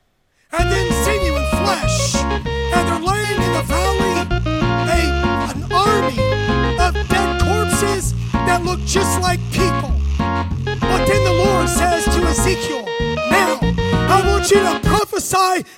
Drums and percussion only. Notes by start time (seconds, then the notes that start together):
0.59 high conga, long guiro
0.90 high conga, short guiro
1.06 short guiro
1.21 high conga, long guiro
1.52 high conga, short guiro
1.67 short guiro
1.84 high conga, long guiro
2.14 high conga, short guiro
2.30 short guiro
2.45 high conga, long guiro
2.75 high conga, short guiro
2.91 short guiro
3.06 high conga, long guiro
3.38 high conga, short guiro
3.53 short guiro
3.68 high conga, long guiro
3.99 high conga, short guiro
4.14 short guiro
4.31 high conga, long guiro
4.62 high conga, short guiro
4.78 short guiro
4.93 high conga, long guiro
5.24 high conga, short guiro
5.40 short guiro
5.55 high conga, long guiro
5.86 high conga, short guiro
6.02 short guiro
6.17 high conga, long guiro
6.48 high conga, short guiro
6.64 short guiro
6.79 high conga, long guiro
7.10 high conga, short guiro
7.26 short guiro
7.42 high conga, long guiro
7.71 high conga, short guiro
7.87 short guiro
8.03 high conga, long guiro
8.33 high conga, short guiro
8.49 short guiro
8.64 high conga, long guiro
8.95 high conga, short guiro
9.11 short guiro
9.26 high conga, long guiro
9.57 high conga, short guiro
9.73 short guiro
9.88 high conga, long guiro
10.19 high conga, short guiro
10.35 short guiro
10.51 high conga, long guiro
10.82 high conga, short guiro
10.97 short guiro
11.14 high conga, long guiro
11.44 high conga, short guiro
11.60 short guiro
11.76 high conga, long guiro
12.06 high conga, long guiro
12.22 high conga, long guiro
12.38 high conga, long guiro
13.00 high conga, long guiro
13.31 high conga, short guiro
13.47 short guiro
13.62 high conga, low conga, long guiro
13.93 high conga, low conga, short guiro
14.09 short guiro
14.23 high conga, long guiro
14.54 high conga, short guiro
14.70 short guiro
14.86 high conga, low conga, long guiro